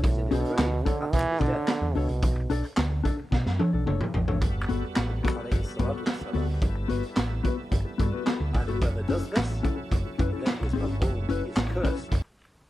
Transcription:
0.03 B1 A2, kick, closed hi-hat
0.31 B1 B2 D4 A4 C#5, closed hi-hat
0.45 closed hi-hat
0.58 D2, muted clean electric guitar stroke, snare, clap, closed hi-hat
0.72 muted clean electric guitar stroke
0.85 D3 D4 A4 C#5, kick, closed hi-hat
0.99 muted clean electric guitar stroke
1.12 B1 E3, muted clean electric guitar stroke, kick, closed hi-hat
1.27 muted clean electric guitar stroke
1.39 B2 D3 D4 A4 D5, kick, closed hi-hat
1.54 D4 A4 C#5
1.68 muted clean electric guitar stroke, snare, clap, closed hi-hat
1.82 E2, muted clean electric guitar stroke
1.94 C#2 B2 D4 A4 C#5, open hi-hat
2.09 C2, muted clean electric guitar stroke, closed hi-hat
2.22 B1, kick, closed hi-hat
2.50 B1 D4 A4 D5, closed hi-hat
2.64 closed hi-hat
2.77 D2, muted clean electric guitar stroke, snare, clap, closed hi-hat
2.90 muted clean electric guitar stroke
3.04 D4 A4 D5, kick, closed hi-hat
3.17 muted clean electric guitar stroke
3.31 B2, muted clean electric guitar stroke, kick, snare
3.45 F#2, muted clean electric guitar stroke, snare
3.59 D4 A4 C#5, high tom
3.73 B1 D4 A4 D5
3.86 F#1 D4 A4 C#5, mid tom
4.01 mid tom
4.14 A1, muted clean electric guitar stroke, floor tom
4.28 G#1 D4 A4 C#5, floor tom
4.42 G1 G3 B3 F#4 A4, kick, closed hi-hat
4.69 G1 B3 F#4 A4, closed hi-hat
4.96 A1, muted clean electric guitar stroke, snare, clap, closed hi-hat
5.10 muted clean electric guitar stroke
5.24 B3 F#4 A4, kick, closed hi-hat
5.38 muted clean electric guitar stroke
5.51 G1, muted clean electric guitar stroke, kick, closed hi-hat
5.65 muted clean electric guitar stroke
5.79 G2 B3 F#4 B4, kick, closed hi-hat
5.93 B3 F#4 A4
6.06 muted clean electric guitar stroke, snare, clap, closed hi-hat
6.20 muted clean electric guitar stroke, muted picked electric bass stroke
6.33 D2 B3 F#4 A4, open hi-hat
6.47 muted clean electric guitar stroke
6.62 G1 E4, kick, closed hi-hat
6.88 G1 B3 F#4 B4, closed hi-hat
7.03 closed hi-hat
7.16 A1, muted clean electric guitar stroke, snare, clap, closed hi-hat
7.30 muted clean electric guitar stroke
7.44 B3 F#4 B4, kick, closed hi-hat
7.57 muted clean electric guitar stroke
7.71 G1, muted clean electric guitar stroke, kick, closed hi-hat
7.85 muted clean electric guitar stroke
7.98 G2 B3 F#4 A4, kick, closed hi-hat
8.12 B3 F#4 B4
8.25 B3 F#4 A4, snare, clap, closed hi-hat
8.40 D2
8.54 G#1, muted clean electric guitar stroke, kick, open hi-hat
8.68 G1 B3 F#4 A4, closed hi-hat
8.81 F#1 F#3 C#4, kick, closed hi-hat
9.09 F#1 C#4 E4 A4, closed hi-hat
9.23 closed hi-hat
9.36 A1, muted clean electric guitar stroke, snare, clap, closed hi-hat
9.50 muted clean electric guitar stroke
9.63 C#4 E4 A4, kick, closed hi-hat
9.78 muted clean electric guitar stroke
9.91 F#1, muted clean electric guitar stroke, kick, closed hi-hat
10.05 muted clean electric guitar stroke
10.18 F#2 C#4 E4 B4, kick, closed hi-hat
10.32 C#4 E4 A4
10.46 muted clean electric guitar stroke, snare, clap, closed hi-hat
10.60 B1, muted clean electric guitar stroke
10.73 G#1 C#4 E4 A4, open hi-hat
10.88 G1, muted clean electric guitar stroke, closed hi-hat
11.02 F#1, kick, closed hi-hat
11.29 F#1 C#4 E4 B4, closed hi-hat
11.56 A1, muted clean electric guitar stroke, snare, clap, closed hi-hat
11.70 muted clean electric guitar stroke
11.84 C#4 E4 B4, kick, closed hi-hat
11.98 muted clean electric guitar stroke
12.11 F#1, muted clean electric guitar stroke, kick, closed hi-hat

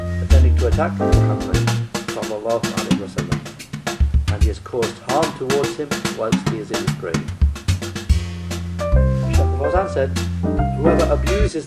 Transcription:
Already playing: F2 D#5
0.30 D#2, snare, hi-hat pedal
0.58 snare
0.72 G2, brush sweep, kick, snare
0.99 A3 C4 D#4 G4
1.12 A2, kick, snare, hi-hat pedal
1.40 muted upright bass stroke, snare
1.53 A#2, snare
1.67 snare
1.94 snare, hi-hat pedal
2.08 snare
2.22 snare
2.50 snare
2.63 snare
2.77 snare, hi-hat pedal
2.91 high tom
3.18 mid tom
3.32 mid tom
3.45 snare
3.59 hi-hat pedal
3.73 mid tom
3.87 snare
4.00 kick
4.14 kick
4.28 floor tom
4.41 kick, hi-hat pedal
4.82 snare
5.09 snare
5.22 snare, hi-hat pedal
5.50 snare
5.63 snare
5.91 snare
6.04 snare, hi-hat pedal
6.32 high tom
6.46 mid tom
6.74 snare
6.87 hi-hat pedal, mid tom
7.14 mid tom
7.28 floor tom
7.42 kick
7.55 snare
7.68 floor tom, hi-hat pedal
7.82 snare
7.95 snare
8.09 F2, brush sweep, kick, crash
8.50 snare, hi-hat pedal
8.79 D5, snare
8.91 C2, brush sweep, kick
8.96 C5
9.23 E4
9.33 E2, snare, hi-hat pedal
9.37 G4
9.64 C5
9.75 F2 D5, brush sweep, kick
10.16 snare, hi-hat pedal
10.43 G3 A3 D4 D#4
10.57 C2 F5, brush sweep, kick
10.84 G3 A3 D4 F4 D#5
10.99 snare, hi-hat pedal
11.26 D5, snare, ride
11.40 A#1, brush sweep

